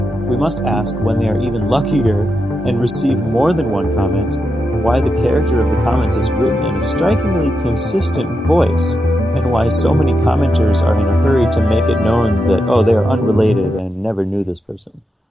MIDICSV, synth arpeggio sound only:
0, 0, Header, 1, 2, 480
1, 0, Start_track
1, 0, Tempo, 594059
1, 703, Time_signature, 4, 2, 24, 8
1, 11142, End_track
2, 0, Start_track
2, 0, Title_t, "Synth arpeggio sound"
2, 0, Program_c, 0, 84
2, 103, Note_on_c, 0, 43, 71
2, 213, Note_off_c, 0, 43, 0
2, 223, Note_on_c, 0, 43, 80
2, 337, Note_off_c, 0, 43, 0
2, 343, Note_on_c, 0, 50, 72
2, 390, Note_off_c, 0, 50, 0
2, 462, Note_on_c, 0, 43, 96
2, 577, Note_off_c, 0, 43, 0
2, 583, Note_on_c, 0, 48, 98
2, 630, Note_off_c, 0, 48, 0
2, 702, Note_on_c, 0, 50, 76
2, 749, Note_off_c, 0, 50, 0
2, 822, Note_on_c, 0, 43, 96
2, 900, Note_off_c, 0, 43, 0
2, 943, Note_on_c, 0, 43, 74
2, 1054, Note_off_c, 0, 43, 0
2, 1064, Note_on_c, 0, 43, 74
2, 1178, Note_off_c, 0, 43, 0
2, 1185, Note_on_c, 0, 50, 78
2, 1231, Note_off_c, 0, 50, 0
2, 1305, Note_on_c, 0, 43, 95
2, 1418, Note_off_c, 0, 43, 0
2, 1424, Note_on_c, 0, 48, 92
2, 1470, Note_off_c, 0, 48, 0
2, 1544, Note_on_c, 0, 50, 72
2, 1590, Note_off_c, 0, 50, 0
2, 1665, Note_on_c, 0, 43, 98
2, 1742, Note_off_c, 0, 43, 0
2, 1784, Note_on_c, 0, 43, 75
2, 1893, Note_off_c, 0, 43, 0
2, 1903, Note_on_c, 0, 43, 70
2, 2017, Note_off_c, 0, 43, 0
2, 2023, Note_on_c, 0, 50, 72
2, 2070, Note_off_c, 0, 50, 0
2, 2142, Note_on_c, 0, 43, 96
2, 2256, Note_off_c, 0, 43, 0
2, 2262, Note_on_c, 0, 48, 96
2, 2309, Note_off_c, 0, 48, 0
2, 2382, Note_on_c, 0, 50, 71
2, 2429, Note_off_c, 0, 50, 0
2, 2502, Note_on_c, 0, 43, 98
2, 2580, Note_off_c, 0, 43, 0
2, 2622, Note_on_c, 0, 38, 94
2, 2700, Note_off_c, 0, 38, 0
2, 2742, Note_on_c, 0, 38, 72
2, 2851, Note_off_c, 0, 38, 0
2, 2861, Note_on_c, 0, 38, 72
2, 2940, Note_off_c, 0, 38, 0
2, 2981, Note_on_c, 0, 45, 71
2, 3029, Note_off_c, 0, 45, 0
2, 3100, Note_on_c, 0, 38, 96
2, 3216, Note_off_c, 0, 38, 0
2, 3219, Note_on_c, 0, 43, 99
2, 3268, Note_off_c, 0, 43, 0
2, 3340, Note_on_c, 0, 45, 70
2, 3388, Note_off_c, 0, 45, 0
2, 3461, Note_on_c, 0, 38, 99
2, 3540, Note_off_c, 0, 38, 0
2, 3580, Note_on_c, 0, 38, 80
2, 3692, Note_off_c, 0, 38, 0
2, 3701, Note_on_c, 0, 38, 75
2, 3780, Note_off_c, 0, 38, 0
2, 3823, Note_on_c, 0, 45, 69
2, 3870, Note_off_c, 0, 45, 0
2, 3942, Note_on_c, 0, 38, 95
2, 4057, Note_off_c, 0, 38, 0
2, 4063, Note_on_c, 0, 43, 99
2, 4110, Note_off_c, 0, 43, 0
2, 4182, Note_on_c, 0, 45, 75
2, 4229, Note_off_c, 0, 45, 0
2, 4302, Note_on_c, 0, 38, 98
2, 4380, Note_off_c, 0, 38, 0
2, 4421, Note_on_c, 0, 38, 75
2, 4531, Note_off_c, 0, 38, 0
2, 4540, Note_on_c, 0, 38, 78
2, 4619, Note_off_c, 0, 38, 0
2, 4661, Note_on_c, 0, 45, 72
2, 4709, Note_off_c, 0, 45, 0
2, 4781, Note_on_c, 0, 38, 98
2, 4896, Note_off_c, 0, 38, 0
2, 4900, Note_on_c, 0, 43, 98
2, 4948, Note_off_c, 0, 43, 0
2, 5021, Note_on_c, 0, 45, 76
2, 5069, Note_off_c, 0, 45, 0
2, 5141, Note_on_c, 0, 38, 99
2, 5220, Note_off_c, 0, 38, 0
2, 5261, Note_on_c, 0, 38, 70
2, 5373, Note_off_c, 0, 38, 0
2, 5383, Note_on_c, 0, 38, 73
2, 5461, Note_off_c, 0, 38, 0
2, 5504, Note_on_c, 0, 45, 80
2, 5550, Note_off_c, 0, 45, 0
2, 5623, Note_on_c, 0, 38, 102
2, 5737, Note_off_c, 0, 38, 0
2, 5743, Note_on_c, 0, 43, 94
2, 5789, Note_off_c, 0, 43, 0
2, 5864, Note_on_c, 0, 45, 75
2, 5910, Note_off_c, 0, 45, 0
2, 5984, Note_on_c, 0, 38, 98
2, 6061, Note_off_c, 0, 38, 0
2, 6103, Note_on_c, 0, 38, 75
2, 6214, Note_off_c, 0, 38, 0
2, 6224, Note_on_c, 0, 38, 74
2, 6301, Note_off_c, 0, 38, 0
2, 6343, Note_on_c, 0, 45, 77
2, 6390, Note_off_c, 0, 45, 0
2, 6463, Note_on_c, 0, 40, 93
2, 6577, Note_off_c, 0, 40, 0
2, 6584, Note_on_c, 0, 45, 96
2, 6630, Note_off_c, 0, 45, 0
2, 6703, Note_on_c, 0, 47, 72
2, 6750, Note_off_c, 0, 47, 0
2, 6825, Note_on_c, 0, 40, 97
2, 6902, Note_off_c, 0, 40, 0
2, 6943, Note_on_c, 0, 40, 77
2, 7053, Note_off_c, 0, 40, 0
2, 7062, Note_on_c, 0, 40, 76
2, 7140, Note_off_c, 0, 40, 0
2, 7184, Note_on_c, 0, 47, 73
2, 7230, Note_off_c, 0, 47, 0
2, 7303, Note_on_c, 0, 40, 97
2, 7417, Note_off_c, 0, 40, 0
2, 7424, Note_on_c, 0, 45, 98
2, 7470, Note_off_c, 0, 45, 0
2, 7544, Note_on_c, 0, 47, 77
2, 7590, Note_off_c, 0, 47, 0
2, 7662, Note_on_c, 0, 40, 93
2, 7740, Note_off_c, 0, 40, 0
2, 7783, Note_on_c, 0, 40, 75
2, 7893, Note_off_c, 0, 40, 0
2, 7903, Note_on_c, 0, 40, 82
2, 7981, Note_off_c, 0, 40, 0
2, 8023, Note_on_c, 0, 47, 72
2, 8070, Note_off_c, 0, 47, 0
2, 8142, Note_on_c, 0, 40, 100
2, 8257, Note_off_c, 0, 40, 0
2, 8263, Note_on_c, 0, 45, 101
2, 8310, Note_off_c, 0, 45, 0
2, 8384, Note_on_c, 0, 47, 77
2, 8430, Note_off_c, 0, 47, 0
2, 8505, Note_on_c, 0, 40, 99
2, 8582, Note_off_c, 0, 40, 0
2, 8624, Note_on_c, 0, 40, 74
2, 8736, Note_off_c, 0, 40, 0
2, 8745, Note_on_c, 0, 40, 76
2, 8822, Note_off_c, 0, 40, 0
2, 8864, Note_on_c, 0, 47, 78
2, 8910, Note_off_c, 0, 47, 0
2, 8985, Note_on_c, 0, 40, 101
2, 9098, Note_off_c, 0, 40, 0
2, 9105, Note_on_c, 0, 45, 97
2, 9151, Note_off_c, 0, 45, 0
2, 9225, Note_on_c, 0, 47, 74
2, 9271, Note_off_c, 0, 47, 0
2, 9344, Note_on_c, 0, 40, 100
2, 9421, Note_off_c, 0, 40, 0
2, 9464, Note_on_c, 0, 40, 76
2, 9575, Note_off_c, 0, 40, 0
2, 9584, Note_on_c, 0, 40, 72
2, 9630, Note_off_c, 0, 40, 0
2, 9704, Note_on_c, 0, 52, 76
2, 9781, Note_off_c, 0, 52, 0
2, 9824, Note_on_c, 0, 50, 80
2, 9901, Note_off_c, 0, 50, 0
2, 9943, Note_on_c, 0, 40, 75
2, 9990, Note_off_c, 0, 40, 0
2, 10063, Note_on_c, 0, 40, 76
2, 10141, Note_off_c, 0, 40, 0
2, 10183, Note_on_c, 0, 47, 74
2, 10297, Note_off_c, 0, 47, 0
2, 10303, Note_on_c, 0, 43, 93
2, 10381, Note_off_c, 0, 43, 0
2, 10423, Note_on_c, 0, 43, 72
2, 10533, Note_off_c, 0, 43, 0
2, 10543, Note_on_c, 0, 43, 73
2, 10621, Note_off_c, 0, 43, 0
2, 10662, Note_on_c, 0, 50, 74
2, 10709, Note_off_c, 0, 50, 0
2, 10782, Note_on_c, 0, 43, 97
2, 10897, Note_off_c, 0, 43, 0
2, 10902, Note_on_c, 0, 47, 100
2, 10949, Note_off_c, 0, 47, 0
2, 11021, Note_on_c, 0, 50, 73
2, 11069, Note_off_c, 0, 50, 0
2, 11142, End_track
0, 0, End_of_file